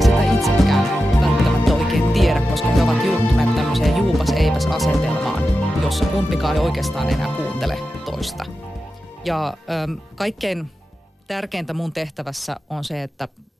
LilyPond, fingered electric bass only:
\new Staff \with { instrumentName = "Fingered electric bass" } { \clef bass \time 4/4 \key g \minor \tempo 4 = 110 g,,8. g,,16 g,8 r16 g,,16 d,8 bes,,8 f,,8 a,,8 | bes,,8. bes,,16 bes,8 r16 a,16 bes,8 r16 bes,,16 r16 bes,,16 cis,16 d,16 | ees,8. ees,16 ees8 r16 ees,16 g,8 ees,8 c,8 cis,8 | d,8. d,16 d8 r16 c16 d8 r16 d,16 r16 d,16 g,,16 fis,,16 |
g,,8. g,,16 g,8 r16 g,,16 c,8 bes,,8 f,,8 fis,,8 | g,,8. g,,16 g,8 r16 f,16 g,8 r16 g,,16 r16 e,,16 f,,16 fis,,16 | }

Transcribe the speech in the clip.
sitä itsekään välttämättä oikein tiedä, koska he ovat juuttuneet tämmöiseen juupas-eipäs asetelmaan, jossa kumpikaan ei oikeastaan enää kuuntele toista– ja äm, kaikkein tärkeintä mun tehtävässä on se, että